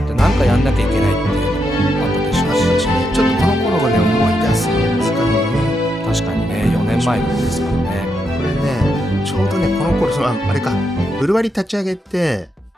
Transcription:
Already playing: double bass section D2, cello section D3
0.17 double bass section G1, cello section G2, trombone section D3 B3, viola section C#4, violin section A4 A5, concert bass drum, crash
0.31 viola section B3, violin section G4 G5
0.45 double bass section G1, cello section G2
0.71 double bass section G1, cello section G2, trombone section D3 B3, viola section D4, violin section B4 B5
0.85 viola section E4, violin section C#5 C#6
0.99 double bass section G1, cello section G2
1.25 double bass section G1, cello section G2, trombone section D3 B3, viola section D4, violin section B4 B5
1.61 viola section C#4, violin section A4 A5
1.79 double bass section G1, cello section G2
1.97 viola section B3, violin section G4 G5
2.06 double bass section G1, cello section G2
2.32 double bass section F1, cello section F2, trombone section C3 A3, viola section C4, violin section A4 A5
2.46 viola section D4, violin section B4 B5
2.59 double bass section F1, cello section F2
2.85 double bass section F1, cello section F2, trombone section C3 A3, viola section C4, violin section A4 A5
3.11 double bass section F1, cello section F2, viola section C4, violin section A4 A5
3.38 double bass section F1, cello section F2, viola section B3, violin section G4 G5
3.66 viola section A3, violin section F4 F5
3.93 double bass section F1, cello section F2, trombone section D3
4.19 double bass section F1, cello section F2
4.46 double bass section A1, cello section A2, trombone section E3 C#4, viola section C#4, violin section A4 A5
4.59 viola section B3, violin section G4 G5
4.74 double bass section A1, cello section A2
4.99 double bass section A1, cello section A2, trombone section E3 C#4, viola section E4, violin section B4 B5
5.14 viola section E4, violin section C#5 C#6
5.27 double bass section A1, cello section A2
5.53 double bass section A1, cello section A2, trombone section E3 C#4, viola section E4, violin section B4 B5
6.06 double bass section A1, cello section A2, trombone section E3 C#4, viola section A3, violin section E4 E5
6.34 double bass section A1, cello section A2
6.48 viola section A3, violin section F#4 F#5
6.60 double bass section E1, cello section E2, trombone section E3 B3, viola section B3, violin section G4 G5
6.89 double bass section E1, cello section E2
7.16 double bass section E1, cello section D2
7.32 cello section C#2
7.45 double bass section E1
7.71 double bass section E1, cello section E2
7.85 cello section F#2, viola section C#4, violin section A4 A5
7.99 viola section D4, violin section B4 B5
8.12 viola section E4, violin section C#5 C#6
8.26 double bass section E1, cello section E2, viola section G4, violin section E5 E6
8.40 viola section F#4, violin section D5 D6
8.54 double bass section E1, viola section E4, violin section C#5 C#6
8.63 cello section D2
8.68 viola section D4, violin section B4 B5
8.80 double bass section G1, cello section G2, timpani G2, trombone section D3 B3, viola section C#4, violin section A4 A5
8.94 viola section B3, violin section G4 G5
9.09 double bass section G1, cello section G2
9.34 double bass section G1, cello section G2, viola section D4, violin section B4 B5
9.49 viola section E4, violin section C#5 C#6
9.63 double bass section G1, cello section G2
9.88 double bass section G1, cello section G2, trombone section D3 B3, viola section D4, violin section B4 B5
10.23 viola section C#4, violin section A4 A5
10.44 double bass section G1, cello section G2
10.60 viola section B3, violin section G4 G5
10.71 double bass section G1, cello section G2
10.96 double bass section F1, cello section F2, trombone section C3 A3, viola section C4, violin section A4
11.00 violin section A5
11.10 viola section D4, violin section B4 B5

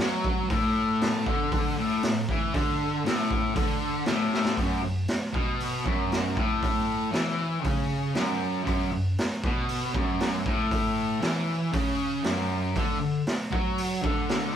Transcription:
0.00 distorted electric guitar F#3
0.24 kick
0.50 distorted electric guitar A2, kick, open hi-hat
1.01 snare, open hi-hat
1.26 distorted electric guitar D3, kick
1.52 kick, open hi-hat
1.78 distorted electric guitar A2
2.03 distorted electric guitar A2, snare, open hi-hat
2.29 distorted electric guitar E3, kick
2.54 distorted electric guitar D3, kick, open hi-hat
3.05 distorted electric guitar A2, snare, open hi-hat
3.31 kick
3.56 distorted electric guitar D3, kick, open hi-hat
4.06 distorted electric guitar A2, snare, open hi-hat
4.34 snare
4.45 snare
4.57 distorted electric guitar F#2, kick, open hi-hat
4.83 distorted electric guitar F#2
5.08 snare, open hi-hat
5.33 distorted electric guitar B2, kick
5.60 open hi-hat
5.84 distorted electric guitar F#2, kick
6.12 snare, open hi-hat
6.35 distorted electric guitar A2, kick
6.63 kick, open hi-hat
7.12 distorted electric guitar E3, snare, open hi-hat
7.63 distorted electric guitar C#3, kick, open hi-hat
8.14 distorted electric guitar F#2, snare, open hi-hat
8.64 distorted electric guitar F#2, kick, open hi-hat
8.92 distorted electric guitar F#2
9.18 snare, open hi-hat
9.44 distorted electric guitar B2, kick
9.69 open hi-hat
9.95 distorted electric guitar F#2, kick
10.20 snare, open hi-hat
10.46 distorted electric guitar A2, kick
10.71 kick, open hi-hat
11.21 distorted electric guitar E3, snare, open hi-hat
11.73 distorted electric guitar C#3, kick, open hi-hat
12.23 distorted electric guitar F#2, snare, open hi-hat
12.75 distorted electric guitar D3, kick, open hi-hat
13.00 distorted electric guitar D3
13.27 snare, open hi-hat
13.51 distorted electric guitar F#3, kick
13.78 open hi-hat
14.02 distorted electric guitar D3, kick
14.29 snare, open hi-hat

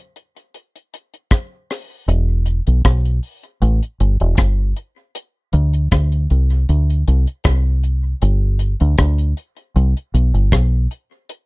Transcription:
0.16 closed hi-hat
0.37 closed hi-hat
0.54 closed hi-hat
0.76 closed hi-hat
0.94 closed hi-hat
1.14 closed hi-hat
1.31 kick, cross-stick, closed hi-hat
1.70 cross-stick, open hi-hat
2.08 fingered electric bass E1, closed hi-hat
2.46 closed hi-hat
2.67 fingered electric bass B1, closed hi-hat
2.85 fingered electric bass B1, kick, cross-stick, closed hi-hat
3.05 closed hi-hat
3.23 open hi-hat
3.43 closed hi-hat
3.62 fingered electric bass A1, closed hi-hat
3.83 closed hi-hat
4.00 fingered electric bass G1, closed hi-hat
4.20 fingered electric bass E1, closed hi-hat
4.37 fingered electric bass G1, kick, cross-stick, closed hi-hat
4.77 closed hi-hat
5.15 closed hi-hat
5.53 fingered electric bass D2, closed hi-hat
5.73 closed hi-hat
5.91 fingered electric bass D2, kick, cross-stick, closed hi-hat
6.12 closed hi-hat
6.30 fingered electric bass C2, closed hi-hat
6.50 closed hi-hat
6.69 fingered electric bass D2, closed hi-hat
6.90 closed hi-hat
7.08 fingered electric bass C2, closed hi-hat
7.27 closed hi-hat
7.44 fingered electric bass C2, kick, cross-stick, closed hi-hat
7.84 closed hi-hat
8.22 fingered electric bass G1, closed hi-hat
8.59 closed hi-hat
8.80 fingered electric bass D2, closed hi-hat
8.98 fingered electric bass D2, kick, cross-stick, closed hi-hat
9.18 closed hi-hat
9.37 closed hi-hat
9.57 closed hi-hat
9.76 fingered electric bass C2, closed hi-hat
9.97 closed hi-hat
10.14 fingered electric bass B1, closed hi-hat
10.34 fingered electric bass G1, closed hi-hat
10.52 fingered electric bass B1, kick, cross-stick, closed hi-hat
10.91 closed hi-hat
11.29 closed hi-hat

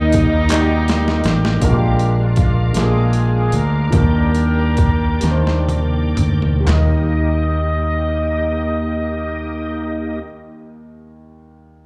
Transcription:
Already playing: fingered electric bass D#2, grand piano D#3 G3 A#3 D#4 A#4 D5, horn section G3 A#3 D#4, alto saxophone D#4, tonewheel organ D#4 A#4 G5 D6
0.12 kick, closed hi-hat
0.49 grand piano G3 A#3 D#4 F#4 D5, snare, clap, closed hi-hat
0.54 horn section A#3 G4 D5
0.59 grand piano G4
0.88 snare, closed hi-hat
1.08 horn section F4, snare
1.24 fingered electric bass A1, horn section G4, snare, closed hi-hat
1.45 snare
1.60 fingered electric bass A#1, grand piano A#2 G#3 A#3 D4 F4 A#4, horn section D4 G4, tonewheel organ A#4 F5 D6, kick, closed hi-hat
1.99 closed hi-hat
2.21 horn section F4
2.36 horn section F4, kick, closed hi-hat
2.73 fingered electric bass A#1, grand piano G#3 A#3 D4 F4 G4, horn section D4 G#4, snare, closed hi-hat
2.77 horn section F4
2.84 grand piano G#4
3.13 closed hi-hat
3.52 fingered electric bass D2, horn section A#4, closed hi-hat
3.90 fingered electric bass D#2, grand piano D#3 F3 A#3 D4 G4 A#4, tonewheel organ D5 G5, kick, closed hi-hat
3.95 grand piano G3, horn section D4 G4 A#4
4.35 closed hi-hat
4.77 kick, closed hi-hat
5.20 fingered electric bass D#2, grand piano D#3 G3 A#3 D4 A#4, snare, closed hi-hat
5.31 grand piano C5
5.47 snare
5.69 closed hi-hat, high tom
6.17 fingered electric bass D2, closed hi-hat, mid tom
6.42 floor tom
6.60 grand piano G3
6.64 grand piano D#2 A#3, clap, floor tom
6.69 fingered electric bass D#2, tonewheel organ A#3 D#4 G4 D#5, grand piano D#4, horn section D#5, snare
6.75 grand piano A#4

